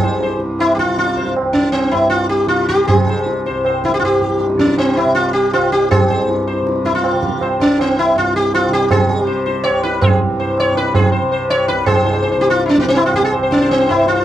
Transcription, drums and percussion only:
0.02 tabla te medium
0.20 tabla te medium
0.40 tabla te medium
0.59 tabla na medium
0.78 tabla ke medium
0.98 tabla te medium
1.08 tabla te medium
1.18 tabla ke medium
1.27 tabla te medium
1.36 tabla na medium
1.56 tabla ke medium
1.74 tabla na medium
1.93 tabla na medium
2.12 tabla te medium
2.32 tabla te medium
2.51 tabla te medium
2.60 tabla te medium
2.70 tabla ke medium
2.80 tabla te medium
2.89 tabla na medium
2.89 tabla ge medium
3.08 tabla te medium
3.26 tabla te medium
3.46 tabla te medium
3.65 tabla na medium
3.84 tabla ke medium
4.02 tabla na medium
4.22 tabla ke medium
4.40 tabla te medium
4.50 tabla te medium
4.59 tabla ke medium
4.69 tabla te medium
4.78 tabla na medium
4.97 tabla na medium
5.16 tabla te medium
5.35 tabla te medium
5.54 tabla na medium
5.73 tabla te medium
5.91 tabla na loud
5.91 tabla ge medium
6.10 tabla te medium
6.29 tabla te medium
6.48 tabla te medium
6.67 tabla te medium
6.76 tabla te soft
6.85 tabla ke medium
6.94 tabla te medium
7.04 tabla na medium
7.23 tabla ke medium
7.41 tabla na medium
7.60 tabla ke medium
7.79 tabla na medium
7.98 tabla na medium
8.16 tabla te medium
8.35 tabla te medium
8.54 tabla na medium
8.72 tabla te medium
8.91 tabla na loud
8.91 tabla ge medium
9.09 tabla te medium
9.27 tabla te medium
9.46 tabla te medium
9.65 tabla na medium
9.84 tabla te medium
10.02 tabla na loud
10.02 tabla ge medium
10.58 tabla na medium
10.76 tabla te medium
10.95 tabla na medium
10.95 tabla ge medium
11.50 tabla na medium
11.68 tabla te medium
11.86 tabla na loud
11.86 tabla ge loud
12.05 tabla te medium
12.23 tabla te medium
12.41 tabla te medium
12.60 tabla te medium
12.69 tabla te medium
12.78 tabla ke medium
12.87 tabla te medium
12.96 tabla na medium
13.14 tabla ke medium
13.33 tabla na medium
13.51 tabla ke medium
13.69 tabla na medium
13.88 tabla na medium
14.06 tabla te medium

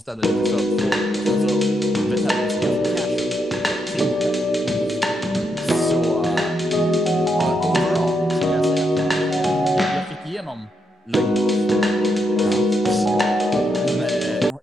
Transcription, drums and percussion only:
0.23 kick medium
0.23 closed hi-hat medium
0.46 closed hi-hat soft
0.58 closed hi-hat soft
0.79 kick medium
0.79 cross-stick soft
0.79 closed hi-hat soft
0.92 cross-stick loud
0.92 closed hi-hat medium
1.14 closed hi-hat soft
1.26 closed hi-hat medium
1.48 closed hi-hat soft
1.61 closed hi-hat medium
1.82 closed hi-hat soft
1.95 kick medium
1.95 closed hi-hat medium
2.17 closed hi-hat soft
2.29 cross-stick medium
2.29 closed hi-hat medium
2.50 closed hi-hat soft
2.62 kick medium
2.62 closed hi-hat soft
2.85 cross-stick soft
2.85 closed hi-hat soft
2.97 closed hi-hat medium
3.18 closed hi-hat soft
3.31 closed hi-hat soft
3.51 kick medium
3.51 cross-stick soft
3.51 closed hi-hat soft
3.65 cross-stick medium
3.65 closed hi-hat medium
3.87 closed hi-hat soft
3.99 closed hi-hat medium
4.21 closed hi-hat soft
4.34 closed hi-hat medium
4.54 closed hi-hat soft
4.68 kick medium
4.68 closed hi-hat medium
4.90 closed hi-hat soft
5.02 cross-stick medium
5.02 closed hi-hat medium
5.22 kick medium
5.22 closed hi-hat soft
5.35 kick medium
5.35 closed hi-hat soft
5.57 cross-stick soft
5.57 closed hi-hat soft
5.69 kick loud
5.69 closed hi-hat medium
5.91 closed hi-hat soft
6.04 closed hi-hat medium
6.24 kick medium
6.24 cross-stick soft
6.24 closed hi-hat soft
6.37 cross-stick loud
6.37 closed hi-hat medium
6.59 closed hi-hat soft
6.71 closed hi-hat medium
6.94 closed hi-hat soft
7.06 closed hi-hat medium
7.27 closed hi-hat soft
7.40 kick medium
7.40 closed hi-hat soft
7.63 closed hi-hat soft
7.75 cross-stick medium
7.75 closed hi-hat medium
7.95 kick medium
7.95 closed hi-hat soft
8.08 closed hi-hat soft
8.30 cross-stick soft
8.30 closed hi-hat soft
8.42 kick medium
8.42 closed hi-hat medium
8.64 closed hi-hat soft
8.77 closed hi-hat medium
8.97 kick medium
8.97 cross-stick soft
8.97 closed hi-hat soft
9.10 cross-stick loud
9.10 closed hi-hat medium
9.33 closed hi-hat soft
9.44 kick medium
9.44 closed hi-hat medium
9.66 closed hi-hat soft
9.78 kick medium
9.78 snare medium
11.14 kick loud
11.14 closed hi-hat medium
11.36 closed hi-hat medium
11.49 closed hi-hat medium
11.69 kick medium
11.69 cross-stick soft
11.69 closed hi-hat soft
11.83 cross-stick loud
11.83 closed hi-hat medium
12.05 closed hi-hat soft
12.16 closed hi-hat medium
12.39 closed hi-hat soft
12.52 closed hi-hat medium
12.72 closed hi-hat soft
12.85 kick medium
12.85 closed hi-hat medium
13.07 closed hi-hat soft
13.20 cross-stick medium
13.20 closed hi-hat medium
13.40 closed hi-hat soft
13.52 kick loud
13.52 closed hi-hat soft
13.75 cross-stick soft
13.75 closed hi-hat soft
13.88 closed hi-hat medium
14.09 closed hi-hat medium
14.21 closed hi-hat medium
14.42 kick medium
14.42 cross-stick soft
14.42 closed hi-hat soft

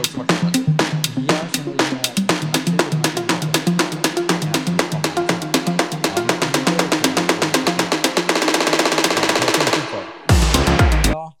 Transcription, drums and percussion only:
0.04 open hi-hat loud
0.29 kick loud
0.29 snare medium
0.54 open hi-hat loud
0.79 kick loud
0.79 snare medium
1.04 open hi-hat loud
1.29 kick loud
1.29 snare medium
1.54 open hi-hat loud
1.79 kick loud
1.79 snare medium
2.04 open hi-hat loud
2.17 open hi-hat medium
2.29 kick loud
2.29 snare medium
2.29 closed hi-hat medium
2.42 closed hi-hat soft
2.54 snare medium
2.54 open hi-hat loud
2.67 closed hi-hat soft
2.79 kick loud
2.79 snare medium
2.79 closed hi-hat medium
2.92 closed hi-hat soft
3.04 snare medium
3.04 open hi-hat loud
3.17 closed hi-hat soft
3.29 kick loud
3.29 snare medium
3.29 closed hi-hat medium
3.42 closed hi-hat soft
3.54 snare medium
3.54 open hi-hat loud
3.67 closed hi-hat soft
3.79 kick loud
3.79 snare medium
3.79 closed hi-hat medium
3.92 closed hi-hat soft
4.04 snare medium
4.04 open hi-hat loud
4.17 closed hi-hat soft
4.29 kick loud
4.29 snare medium
4.29 closed hi-hat medium
4.42 closed hi-hat soft
4.54 snare medium
4.54 open hi-hat loud
4.67 closed hi-hat soft
4.79 kick loud
4.79 snare medium
4.79 closed hi-hat medium
4.92 closed hi-hat soft
5.04 snare medium
5.04 open hi-hat loud
5.17 closed hi-hat soft
5.29 kick loud
5.29 snare medium
5.29 closed hi-hat medium
5.42 closed hi-hat soft
5.54 snare medium
5.54 open hi-hat loud
5.67 closed hi-hat soft
5.79 kick loud
5.79 snare medium
5.79 closed hi-hat medium
5.92 closed hi-hat soft
6.04 snare medium
6.04 open hi-hat loud
6.17 open hi-hat medium
6.29 kick loud
6.29 snare medium
6.29 closed hi-hat medium
6.42 snare medium
6.42 closed hi-hat soft
6.54 snare medium
6.54 open hi-hat medium
6.67 snare medium
6.67 closed hi-hat soft
6.79 kick loud
6.79 snare medium
6.79 closed hi-hat medium
6.92 snare medium
6.92 closed hi-hat soft
7.04 snare loud
7.04 open hi-hat loud
7.17 snare medium
7.17 closed hi-hat soft
7.29 kick loud
7.29 snare loud
7.29 closed hi-hat medium
7.42 snare medium
7.42 closed hi-hat soft
7.54 snare loud
7.54 open hi-hat loud
7.67 snare medium
7.67 closed hi-hat soft
7.79 kick loud
7.79 snare loud
7.79 closed hi-hat medium
7.92 snare medium
7.92 closed hi-hat soft
8.04 snare loud
8.04 open hi-hat loud
8.17 snare medium
8.17 closed hi-hat soft
8.29 kick loud
8.29 snare loud
8.29 closed hi-hat medium
8.35 snare medium
8.42 snare medium
8.42 closed hi-hat soft
8.48 snare medium
8.54 snare loud
8.54 open hi-hat loud
8.60 snare medium
8.67 snare medium
8.67 closed hi-hat soft
8.73 snare medium
8.79 kick loud
8.79 snare loud
8.79 closed hi-hat medium
8.85 snare medium
8.92 snare medium
8.92 closed hi-hat soft
8.98 snare medium
9.04 snare loud
9.04 open hi-hat loud
9.10 snare medium
9.17 snare medium
9.17 closed hi-hat soft
9.23 snare medium
9.29 kick loud
9.29 snare loud
9.29 closed hi-hat medium
9.35 snare medium
9.42 snare loud
9.42 closed hi-hat soft
9.48 snare medium
9.54 snare loud
9.54 open hi-hat loud
9.60 snare loud
9.67 snare medium
9.67 closed hi-hat soft
9.73 snare loud
10.29 kick loud
10.29 closed hi-hat medium
10.29 crash loud
10.42 closed hi-hat soft
10.54 open hi-hat loud
10.67 closed hi-hat soft
10.79 kick loud
10.79 closed hi-hat medium
10.92 closed hi-hat soft
11.04 open hi-hat loud

